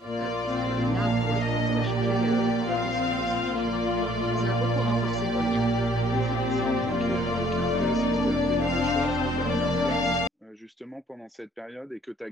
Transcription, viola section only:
X:1
M:4/4
L:1/8
Q:1/4=70
K:Bb
V:1 name="Viola section"
B, C B,2 B,2 C2 | B, A, B,2 B,2 C2 | B, A, B,2 C2 B,2 |]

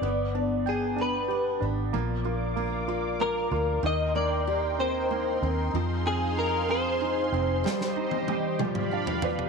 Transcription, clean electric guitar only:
X:1
M:6/8
L:1/8
Q:3/8=63
K:Gphr
V:1 name="Clean electric guitar"
d2 A =B2 z | z4 B2 | e d2 c2 z | z A B c3- |
c4 z2 |]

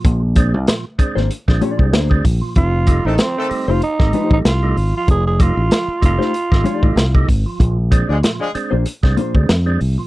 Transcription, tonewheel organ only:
X:1
M:4/4
L:1/16
Q:"Swing 16ths" 1/4=95
K:Bb
V:1 name="Tonewheel organ"
F, z [_A,CD] [CD] [B,,F,] z [A,CD] [CD] z [A,CD] [B,,F,] [A,CD] z [A,CD] z [B,,F,] | F, z [G,A,E] [A,E] F, z [G,A,E] z2 [G,A,E] F, [G,A,E] z [G,A,E] z F, | F, z [G,A,E] E F, z [G,A,E] [A,E] z [G,A,E] F, [G,A,E] z [G,A,E] z F, | [B,,F,] z [_A,CD] [CD] [B,,F,] z [A,CD] [CD] z [A,CD] [B,,F,] [A,CD] z [A,CD] z [B,,F,] |]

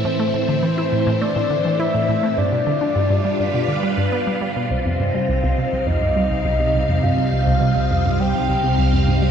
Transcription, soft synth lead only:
X:1
M:4/4
L:1/8
Q:1/4=103
K:Gmix
V:1 name="Soft synth lead"
c4 d2 e2 | d6 z2 | [K:Cm] c4 e4 | f4 g3 z |]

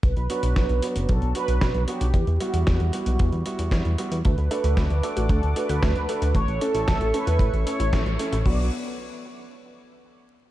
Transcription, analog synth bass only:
X:1
M:4/4
L:1/16
Q:1/4=114
K:Bm
V:1 name="Analog synth bass" clef=bass
B,,, B,,, z B,,, B,,, B,,, z F,,, B,,, B,,, z B,,, B,,, B,,, z B,,, | E,, E,, z E,, E,, E,, z B,,, E,, E,, z E,, E,, E,, z E,, | D,, D,, z D,, D,, D,, z A,,, D,, D,, z D,, D,, D,, z D,, | A,,, A,,, z A,,, A,,, A,,, z E,, A,,, A,,, z A,,, A,,, A,,, z A,,, |
B,,,2 z12 z2 |]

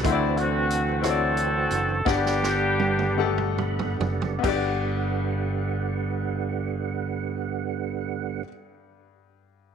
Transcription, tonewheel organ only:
X:1
M:6/8
L:1/8
Q:3/8=45
K:G
V:1 name="Tonewheel organ"
z6 | z4 b d | z6 | z6 |]
V:2 name="Tonewheel organ"
[E,CDF]6 | [D,G,B,f]6 | [D,G,B,f]6- | [D,G,B,f]6 |]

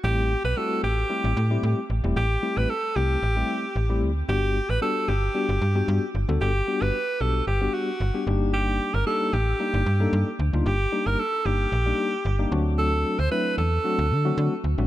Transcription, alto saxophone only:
X:1
M:4/4
L:1/16
Q:1/4=113
K:Ador
V:1 name="Alto saxophone"
G3 B A2 G8 z2 | G3 B A2 G8 z2 | G3 B A2 G8 z2 | G3 B3 A2 G2 F4 z2 |
G3 _B A2 G8 z2 | G3 _B A2 G8 z2 | A3 c B2 A8 z2 |]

